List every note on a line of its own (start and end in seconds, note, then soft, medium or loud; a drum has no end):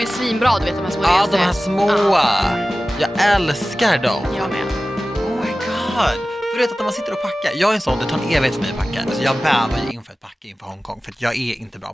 0.00 0.57 A#1 medium
0.00 0.57 A#2 medium
0.00 5.11 A#3 medium
0.00 0.59 D4 medium
0.00 0.60 D4 medium
0.00 0.58 F4 medium
0.00 0.60 F4 medium
0.00 0.39 G4 medium
0.00 5.12 A#4 medium
0.00 4.20 D5 medium
0.00 4.21 D5 medium
0.14 snare medium
0.14 clap medium
0.14 tambourine medium
0.31 snare medium
0.42 floor tom medium
0.42 tambourine medium
0.60 2.39 D#2 medium
0.60 2.39 D#3 medium
0.60 0.80 D#4 medium
0.60 2.41 D#4 medium
0.60 2.42 D#4 medium
0.60 0.80 G4 medium
0.60 2.41 G4 medium
0.60 2.42 G4 medium
0.60 0.81 A#4 medium
0.60 0.81 D5 medium
0.60 kick loud
0.60 closed hi-hat medium
0.60 tambourine medium
0.87 0.95 D#4 medium
0.87 0.95 G4 medium
0.87 0.95 A#4 medium
0.87 1.54 A#4 medium
0.87 0.95 D5 medium
0.87 snare medium
0.87 closed hi-hat medium
0.87 tambourine medium
0.96 1.61 D#4 medium
0.96 1.61 G4 medium
0.96 1.62 A#4 medium
0.96 1.62 D5 medium
1.06 kick medium
1.06 clap medium
1.06 closed hi-hat medium
1.06 tambourine medium
1.33 snare loud
1.33 closed hi-hat medium
1.33 tambourine soft
1.52 1.97 D5 medium
1.52 kick loud
1.52 closed hi-hat medium
1.52 tambourine medium
1.79 snare loud
1.79 closed hi-hat medium
1.79 tambourine soft
1.97 2.27 D#5 medium
1.97 clap medium
1.97 closed hi-hat medium
1.97 tambourine loud
2.24 2.43 F5 loud
2.24 snare loud
2.24 closed hi-hat medium
2.24 tambourine medium
2.41 4.21 A#1 medium
2.41 4.21 A#2 medium
2.41 4.22 F4 medium
2.41 2.62 F4 medium
2.41 4.24 F4 medium
2.41 4.23 G#4 medium
2.41 2.63 G#4 medium
2.41 4.24 G#4 medium
2.41 2.63 A#4 medium
2.41 2.63 D5 medium
2.41 2.86 F5 medium
2.41 kick loud
2.41 closed hi-hat medium
2.41 tambourine medium
2.69 2.76 F4 medium
2.69 2.77 G#4 medium
2.69 2.77 A#4 medium
2.69 2.77 F5 medium
2.69 snare medium
2.69 closed hi-hat medium
2.69 tambourine medium
2.78 3.43 F4 medium
2.78 3.43 G#4 medium
2.78 3.43 A#4 medium
2.78 3.43 D5 medium
2.88 kick medium
2.88 clap medium
2.88 closed hi-hat medium
2.88 tambourine medium
3.15 snare loud
3.15 closed hi-hat medium
3.15 tambourine soft
3.33 kick medium
3.33 closed hi-hat medium
3.33 tambourine medium
3.61 snare loud
3.61 closed hi-hat medium
3.61 tambourine soft
3.80 clap medium
3.80 closed hi-hat medium
3.80 tambourine medium
4.06 snare loud
4.06 closed hi-hat medium
4.06 tambourine soft
4.23 5.12 C2 medium
4.23 5.11 C3 medium
4.23 4.44 D#4 medium
4.23 6.06 D#4 medium
4.23 4.44 G4 medium
4.23 5.16 G4 medium
4.23 4.44 A#4 medium
4.23 4.44 C5 loud
4.23 6.06 C5 medium
4.23 kick loud
4.23 closed hi-hat medium
4.23 tambourine medium
4.27 5.15 D#4 medium
4.27 5.16 G4 medium
4.27 6.07 C5 medium
4.51 4.58 D#4 medium
4.51 5.11 G4 medium
4.51 4.58 G4 medium
4.51 4.58 A#4 medium
4.51 4.59 C5 medium
4.51 snare medium
4.51 closed hi-hat medium
4.51 tambourine medium
4.60 4.65 D4 medium
4.60 5.16 G4 medium
4.60 5.16 A#4 medium
4.60 5.15 C5 medium
4.66 5.14 D#4 medium
4.70 kick medium
4.70 clap medium
4.70 closed hi-hat medium
4.70 tambourine medium
4.97 snare medium
4.97 closed hi-hat medium
4.97 tambourine soft
5.15 6.03 F1 medium
5.15 6.03 F2 medium
5.15 6.06 A3 medium
5.15 5.92 D#4 medium
5.15 6.06 D#4 medium
5.15 5.93 F4 medium
5.15 6.06 F4 medium
5.15 5.41 A4 medium
5.15 5.93 A4 medium
5.15 6.06 A4 medium
5.15 5.93 C5 medium
5.15 kick loud
5.15 closed hi-hat medium
5.15 tambourine medium
5.42 5.58 C5 medium
5.42 snare loud
5.42 closed hi-hat medium
5.42 tambourine soft
5.59 6.02 C5 medium
5.59 clap medium
5.59 closed hi-hat medium
5.59 tambourine loud
5.89 snare medium
5.89 closed hi-hat medium
5.89 tambourine medium
6.02 6.41 A#4 medium
6.02 6.07 C5 medium
6.07 kick loud
6.07 crash medium
6.42 6.77 A#4 loud
6.78 6.97 C5 medium
6.96 7.70 D5 medium
7.88 9.67 A#1 medium
7.88 9.67 A#2 medium
7.88 8.57 C4 medium
7.88 8.57 D4 medium
7.88 8.58 G#4 medium
7.88 8.58 A#4 loud
7.88 kick loud
7.88 crash loud
7.88 tambourine medium
8.16 snare loud
8.16 ride medium
8.16 tambourine medium
8.34 9.22 C3 medium
8.34 8.79 D3 medium
8.34 8.78 G#3 medium
8.34 kick medium
8.34 clap medium
8.34 ride medium
8.34 tambourine medium
8.62 snare loud
8.62 ride medium
8.62 tambourine medium
8.80 9.16 D3 medium
8.80 9.16 F3 medium
8.80 9.16 A#3 loud
8.80 kick loud
8.80 ride medium
8.80 tambourine medium
9.07 9.55 C4 medium
9.07 9.55 D4 medium
9.07 9.55 G#4 medium
9.07 9.56 C5 medium
9.07 snare loud
9.07 ride medium
9.07 tambourine medium
9.17 9.68 D3 medium
9.17 9.52 F3 medium
9.17 9.51 A#3 medium
9.26 clap loud
9.26 ride medium
9.26 tambourine loud
9.53 9.91 F3 medium
9.53 9.91 G3 medium
9.53 9.91 C4 loud
9.53 snare loud
9.53 ride soft
9.53 tambourine medium
9.70 9.91 D#2 medium
9.70 9.91 C#3 medium
9.70 9.91 D#3 medium
9.70 9.91 D#4 medium
9.70 9.91 F4 medium
9.70 9.91 G4 medium
9.70 kick loud
9.70 ride medium
9.70 tambourine medium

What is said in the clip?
ju svinbra, du vet de här små Ja, resor. de här små. Ja, mm, Jag älskar dem. jag med. Oh my god! För du vet att när man sitter och packar, jag är en sån, det tar en evighet för mig att packa. Alltså jag bävar ju inför ett packe inför Hongkong för att jag är inte bra